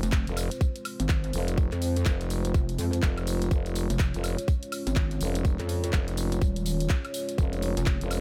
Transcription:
Already playing: analog synth pad G#3 C4 F4 C5
0.03 wobble bass F1, closed hi-hat, tambourine
0.12 kick, clap, tambourine
0.27 fm bass F1, closed hi-hat, tambourine
0.37 open hi-hat, tambourine, high woodblock
0.51 closed hi-hat, tambourine
0.61 kick, tambourine
0.76 closed hi-hat, tambourine
0.85 open hi-hat, tambourine, high woodblock
1.00 wobble bass G#1, closed hi-hat, tambourine
1.09 kick, clap, tambourine
1.24 closed hi-hat, tambourine
1.33 fm bass F1, open hi-hat, tambourine
1.48 closed hi-hat, tambourine
1.58 kick, tambourine
1.72 wobble bass F2, clap, closed hi-hat, tambourine
1.82 open hi-hat, tambourine
1.96 closed hi-hat, tambourine
2.06 fm bass F1, kick, clap, tambourine
2.21 closed hi-hat, tambourine
2.30 open hi-hat, tambourine
2.45 closed hi-hat, tambourine
2.54 wobble bass F1, kick, tambourine
2.69 closed hi-hat, tambourine
2.78 wobble bass F2, open hi-hat, tambourine
2.93 closed hi-hat, tambourine
3.02 fm bass F1, kick, clap, tambourine
3.18 closed hi-hat, tambourine, high woodblock
3.27 open hi-hat, tambourine
3.42 closed hi-hat, tambourine
3.51 fm bass F1, analog synth pad C#4 C#5, kick, tambourine
3.66 closed hi-hat, tambourine
3.75 open hi-hat, tambourine
3.90 wobble bass F1, closed hi-hat, tambourine
3.99 kick, clap, tambourine
4.14 fm bass F1, closed hi-hat, tambourine
4.24 open hi-hat, tambourine, high woodblock
4.38 closed hi-hat, tambourine
4.48 kick, tambourine
4.63 closed hi-hat, tambourine
4.72 open hi-hat, tambourine, high woodblock
4.87 wobble bass G#1, closed hi-hat, tambourine
4.96 kick, clap, tambourine
5.11 closed hi-hat, tambourine
5.20 fm bass F1, open hi-hat, tambourine
5.35 closed hi-hat, tambourine
5.45 kick, tambourine
5.59 wobble bass F2, clap, closed hi-hat, tambourine
5.69 open hi-hat, tambourine
5.84 closed hi-hat, tambourine
5.93 fm bass F1, kick, clap, tambourine
6.08 closed hi-hat, tambourine
6.17 open hi-hat, tambourine
6.32 closed hi-hat, tambourine
6.42 wobble bass D#1, kick, tambourine
6.56 closed hi-hat, tambourine
6.66 open hi-hat, tambourine
6.80 closed hi-hat, tambourine
6.89 kick, clap, tambourine
7.05 closed hi-hat, tambourine, high woodblock
7.14 open hi-hat, tambourine
7.29 closed hi-hat, tambourine
7.38 fm bass F1, kick, tambourine
7.53 closed hi-hat, tambourine
7.62 open hi-hat, tambourine
7.77 wobble bass F1, closed hi-hat, tambourine
7.86 kick, clap, tambourine
8.01 fm bass F1, closed hi-hat, tambourine
8.11 open hi-hat, tambourine, high woodblock

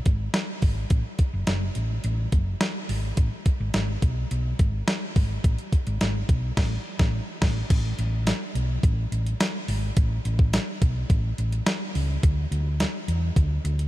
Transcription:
0.06 fingered electric bass G#1, kick, closed hi-hat
0.34 snare, closed hi-hat
0.62 fingered electric bass G#1, kick, open hi-hat
0.90 fingered electric bass A1, kick, closed hi-hat
1.19 kick, closed hi-hat
1.33 fingered electric bass F#1
1.47 fingered electric bass F#1, snare, closed hi-hat
1.75 fingered electric bass A1, closed hi-hat
2.04 fingered electric bass A1, closed hi-hat
2.32 fingered electric bass F#1, kick, closed hi-hat
2.61 snare, closed hi-hat
2.89 fingered electric bass G#1, open hi-hat
3.17 fingered electric bass A1, kick, closed hi-hat
3.46 kick, closed hi-hat
3.60 fingered electric bass G#1
3.74 fingered electric bass G#1, snare, closed hi-hat
4.02 fingered electric bass B1, kick, closed hi-hat
4.31 fingered electric bass B1, closed hi-hat
4.59 fingered electric bass G#1, kick, closed hi-hat
4.88 snare, closed hi-hat
5.16 fingered electric bass G#1, kick, open hi-hat
5.44 fingered electric bass A1, kick, closed hi-hat
5.58 closed hi-hat
5.73 kick, closed hi-hat
5.87 fingered electric bass G#1, closed hi-hat
6.01 fingered electric bass G#1, snare, closed hi-hat
6.29 fingered electric bass B1, kick, closed hi-hat
6.57 fingered electric bass A1, kick, snare, crash
6.99 fingered electric bass A1, kick, snare
7.42 fingered electric bass A1, kick, snare, crash
7.70 fingered electric bass A1, kick, closed hi-hat, crash
7.99 fingered electric bass A1, closed hi-hat
8.27 snare, closed hi-hat, tambourine
8.55 fingered electric bass B1, closed hi-hat
8.83 fingered electric bass A1, kick, closed hi-hat
9.12 fingered electric bass A1, closed hi-hat
9.27 closed hi-hat
9.40 snare, closed hi-hat, tambourine
9.68 fingered electric bass G#1, open hi-hat
9.97 fingered electric bass A1, kick, closed hi-hat
10.25 fingered electric bass A1, closed hi-hat
10.39 kick
10.53 snare, closed hi-hat, tambourine
10.82 fingered electric bass B1, kick, closed hi-hat
11.10 fingered electric bass A1, kick, closed hi-hat
11.38 fingered electric bass A1, closed hi-hat
11.52 closed hi-hat
11.66 snare, closed hi-hat, tambourine
11.95 fingered electric bass C#2, open hi-hat
12.23 fingered electric bass D2, kick, closed hi-hat
12.51 fingered electric bass D2, closed hi-hat
12.80 snare, closed hi-hat, tambourine
13.08 fingered electric bass E2, closed hi-hat
13.36 fingered electric bass D2, kick, closed hi-hat
13.64 fingered electric bass D2, closed hi-hat
13.79 closed hi-hat

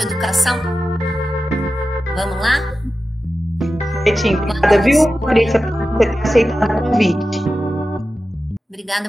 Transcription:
0.08 tonewheel organ F2 A4 C5
0.47 tonewheel organ A#4 D5
0.61 tonewheel organ E2 F4 A4
1.00 tonewheel organ A4 C5
1.14 tonewheel organ D2
1.51 hollow-body jazz guitar D3 G3 C4 F4, tonewheel organ A4 C5
1.66 tonewheel organ C2
2.06 tonewheel organ G4 B4
2.19 tonewheel organ B1
2.72 tonewheel organ A1
3.24 tonewheel organ E2
3.61 hollow-body jazz guitar F3 B3 E4
3.77 tonewheel organ D2 G4 B4
4.16 tonewheel organ F4 A#4
4.30 tonewheel organ C2 E4 G4, hollow-body jazz guitar E3 D4
4.68 tonewheel organ C4 E4
4.82 tonewheel organ B1
5.22 tonewheel organ A3 C4
5.34 tonewheel organ D2
5.63 tonewheel organ F#4
5.72 tonewheel organ E4 G4
5.87 tonewheel organ C2
6.15 tonewheel organ F4
6.24 hollow-body jazz guitar D3 A#3 C4 F#4, tonewheel organ D4
6.29 tonewheel organ F#4
6.40 tonewheel organ D2
6.94 tonewheel organ G2
7.46 tonewheel organ F#2, hollow-body jazz guitar D3 A#3 C4 F#4
7.98 tonewheel organ A2
8.17 tonewheel organ F#2
8.34 tonewheel organ D2
8.51 tonewheel organ G2

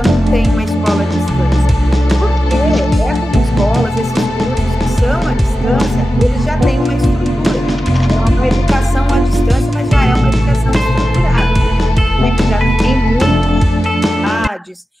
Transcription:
0.04 upright bass F1, string section F3 D4 A4, tine electric piano F3 A3, snare, ride
0.09 tine electric piano D4
0.27 ride
0.45 upright bass F2, kick, ride
0.68 ride
0.86 snare, ride
1.11 snare
1.28 upright bass C2, ride
1.52 snare
1.69 kick, ride
1.92 snare
2.10 snare, ride
2.51 tine electric piano F3 A3 D4, ride
2.75 snare
2.92 kick, open hi-hat
3.15 ride
3.33 upright bass A1, tine electric piano C3 A3, string section C3 B3, kick, ride
3.37 tine electric piano B3
3.57 snare
3.74 upright bass E1, snare, ride
3.97 ride
4.16 snare, ride
4.40 snare
4.57 upright bass E1, ride
4.81 snare
4.98 kick, ride
5.22 snare
5.39 kick, ride
5.60 tine electric piano C3 A3
5.64 tine electric piano B3
5.80 snare, ride
6.21 kick, ride
6.61 upright bass B1, string section D3 F4, tine electric piano B3 D4, kick, ride
6.65 tine electric piano F4
6.85 ride
7.03 upright bass F1, kick, ride
7.26 ride
7.45 snare, ride
7.69 snare
7.86 upright bass F1, ride
8.10 snare
8.27 kick, ride
8.51 snare
8.68 snare, ride
9.09 tine electric piano B3 D4 F4, ride
9.33 snare
9.50 upright bass A1, kick, open hi-hat
9.73 ride
9.89 upright bass A1, tine electric piano C3 A3, string section E3 A3 A4, clean electric guitar A4, kick, ride
9.94 tine electric piano B2
10.15 snare
10.32 snare, ride
10.55 ride
10.73 clean electric guitar C5, snare, ride
10.97 snare
11.14 upright bass E1, ride
11.38 clean electric guitar B4, snare
11.55 kick, ride
11.80 snare
11.97 clean electric guitar A4, kick, ride
12.19 tine electric piano C3 A3
12.23 tine electric piano B3
12.38 snare, ride
12.61 clean electric guitar B4
12.79 snare, ride
13.19 upright bass F1, tine electric piano F3 A3, string section F3 D4, clean electric guitar A4, snare, ride
13.23 tine electric piano D4
13.43 ride
13.61 upright bass F2, kick, ride
13.84 clean electric guitar A4, ride
14.02 snare, ride
14.26 snare
14.43 upright bass C2, ride

